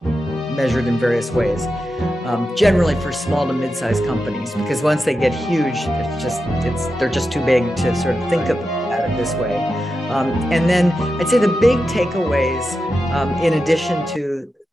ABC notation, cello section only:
X:1
M:6/8
L:1/8
Q:3/8=93
K:Ebmix
V:1 name="Cello section" clef=bass
E,, E,, z E,, z2 | =E,, E,, z E,, z2 | F,, F,, z F,, z2 | A,, A,, z A,, z2 |
E,,3 E,,3 | =E,,3 E,,3 | F,,3 F,,3 | A,,3 A,,3 |
E,,3 E,,3 | =E,,3 E,,3 | F,,3 F,,3 |]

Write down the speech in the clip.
measured in various ways um, generally for small to mid-sized companies because once they get huge it's just it's they're just too big to sort of think right. about it this way. Um, and then i'd say the big takeaways um, in addition to